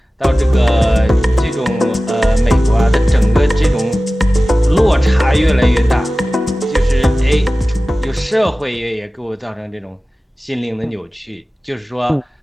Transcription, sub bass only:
0.25 1.05 C2 loud
1.09 1.45 B1 medium
2.22 2.52 E1 medium
2.51 3.37 A1 loud
3.36 3.71 G1 loud
4.21 4.44 G1 medium
4.49 4.72 A1 loud
4.77 5.58 C2 loud
5.62 5.97 B1 loud
6.75 6.99 E1 medium
7.04 7.85 A1 loud
7.88 8.24 G1 medium
8.73 8.97 G1 medium
9.02 9.25 A1 loud

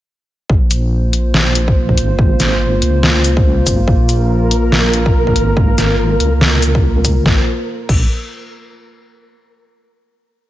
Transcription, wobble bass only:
0.50 1.33 A#1 loud
1.34 1.96 A#1 loud
1.98 2.81 G#1 loud
2.82 3.65 C#2 loud
3.66 3.86 G#1 loud
3.88 4.71 A#1 medium
4.72 5.34 A#1 loud
5.36 6.19 G#1 loud
6.20 7.24 C#2 loud
7.26 7.39 A#1 medium
7.89 8.09 A#1 medium

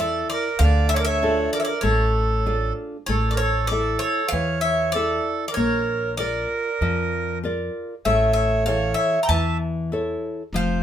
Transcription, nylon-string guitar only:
0.00 0.48 E4 medium
0.00 0.48 E5 medium
0.60 1.20 D3 medium
1.23 1.72 D4 soft
1.23 1.72 F4 soft
1.23 1.73 A4 medium
1.83 2.44 A3 medium
2.46 2.96 D4 soft
2.46 2.96 F4 soft
2.46 2.96 A4 medium
3.09 3.69 A3 medium
3.71 4.21 E4 soft
3.71 4.21 A4 soft
3.71 4.21 E5 medium
4.32 4.93 E3 medium
4.95 5.45 E4 soft
4.95 5.45 A4 soft
4.95 5.45 E5 medium
5.57 6.17 A#3 medium
6.19 6.69 F4 soft
6.19 6.69 A#4 soft
6.19 6.69 D5 medium
6.82 7.42 F3 medium
7.43 7.93 F4 medium
7.43 7.93 A#4 soft
7.43 7.94 D5 medium
8.06 8.66 A3 medium
8.67 9.17 E3 soft
8.67 9.17 A4 soft
8.67 9.17 C#5 medium
9.30 9.90 E3 medium
9.92 10.41 E4 medium
9.92 10.42 A4 soft
9.92 10.42 C#5 medium
10.54 10.83 F3 medium

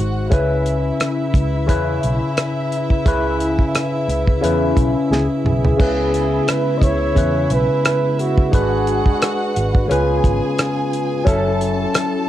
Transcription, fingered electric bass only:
0.00 0.28 G#1 medium
0.32 0.90 C#2 loud
1.34 1.69 C#2 medium
1.69 1.98 E2 medium
2.04 2.19 B1 medium
3.06 3.64 C#2 medium
4.08 4.37 C#2 medium
4.43 4.72 E2 medium
4.77 4.93 B1 medium
5.11 5.26 C#2 medium
5.44 5.74 B1 medium
5.80 6.38 C#2 medium
6.82 7.11 C#2 medium
7.17 7.45 E2 medium
7.50 7.66 B1 medium
8.53 9.11 G#1 medium
9.57 9.85 G#1 medium
9.91 10.19 C#2 medium
10.25 10.40 G#1 medium
11.27 11.85 F#1 medium

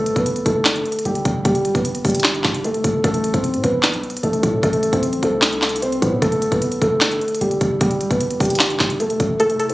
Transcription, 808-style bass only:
0.00 0.15 G1 loud
0.16 0.45 G1 loud
0.46 0.84 G1 loud
1.05 1.25 G1 loud
1.25 1.44 G1 loud
1.45 1.74 G1 loud
1.75 2.04 G1 loud
2.05 2.43 G1 loud
2.45 2.64 G1 loud
2.84 3.03 G1 loud
3.04 3.33 A1 loud
3.34 3.55 A1 loud
3.54 3.63 A2 loud
3.64 3.95 A1 loud
3.94 4.03 C2 loud
4.23 4.42 A1 loud
4.43 4.62 A2 loud
4.63 4.92 A1 loud
4.93 5.21 A1 loud
5.23 5.99 C2 loud
6.02 6.21 A2 loud
6.22 6.51 G1 loud
6.52 6.80 G1 loud
6.82 7.20 G1 loud
7.41 7.60 G1 loud
7.61 7.80 G1 loud
7.81 8.10 G1 loud
8.11 8.39 G1 loud
8.40 8.79 G1 loud
8.80 8.99 G1 loud
9.20 9.39 A1 loud

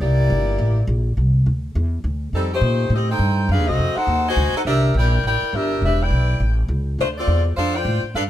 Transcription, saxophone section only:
0.01 0.84 A#3 medium
0.01 0.84 E4 medium
0.01 0.84 G4 medium
0.01 0.84 D5 loud
2.35 2.50 G3 medium
2.35 2.50 C4 medium
2.35 2.50 D#4 medium
2.35 2.50 A4 loud
2.54 2.90 A3 medium
2.54 2.90 D#4 medium
2.54 2.90 G4 medium
2.54 2.90 C5 loud
2.94 3.10 C4 loud
2.94 3.10 G4 medium
2.94 3.09 A4 medium
2.94 3.10 D#5 loud
3.10 3.47 D#4 medium
3.10 3.47 A4 medium
3.10 3.47 C5 medium
3.10 3.47 G5 loud
3.50 3.67 D4 loud
3.50 3.68 G#4 medium
3.50 3.67 B4 medium
3.50 3.67 F5 loud
3.67 3.95 C4 medium
3.67 3.95 F#4 loud
3.67 3.95 A4 medium
3.67 3.96 D#5 loud
3.96 4.25 D#4 loud
3.96 4.25 A4 loud
3.96 4.25 C5 loud
3.96 4.25 F#5 loud
4.28 4.53 F#4 medium
4.28 4.54 C5 loud
4.28 4.54 D#5 loud
4.28 4.54 G#5 loud
4.56 4.61 D#4 medium
4.56 4.60 A4 medium
4.56 4.60 C5 medium
4.56 4.61 F#5 loud
4.66 4.93 D4 loud
4.66 4.93 G4 medium
4.66 4.93 A#4 medium
4.66 4.93 E5 loud
4.97 5.23 E4 medium
4.97 5.23 A#4 medium
4.97 5.23 D5 medium
4.97 5.23 G5 loud
5.26 5.52 E4 loud
5.26 5.52 A#4 loud
5.26 5.52 D5 loud
5.26 5.52 G5 loud
5.54 5.83 D4 loud
5.54 5.82 G4 loud
5.54 5.82 A#4 medium
5.54 5.82 E5 loud
5.84 5.99 D4 medium
5.84 6.00 G4 medium
5.84 6.00 B4 medium
5.84 6.00 E5 loud
6.02 6.41 E4 medium
6.02 6.41 B4 medium
6.02 6.41 D5 medium
6.02 6.59 G5 loud
7.00 7.07 A3 medium
7.00 7.07 D4 medium
7.00 7.07 F4 medium
7.00 7.08 C5 loud
7.18 7.44 C4 loud
7.18 7.44 F4 loud
7.18 7.44 A4 medium
7.18 7.43 D5 loud
7.57 7.73 D4 loud
7.57 7.73 A4 loud
7.57 7.73 C5 loud
7.57 7.72 F5 loud
7.74 8.03 F4 medium
7.74 8.03 C5 loud
7.74 8.03 D5 medium
7.74 8.03 G5 loud
8.15 8.23 D4 medium
8.15 8.23 A4 loud
8.15 8.23 B4 medium
8.15 8.23 F5 loud

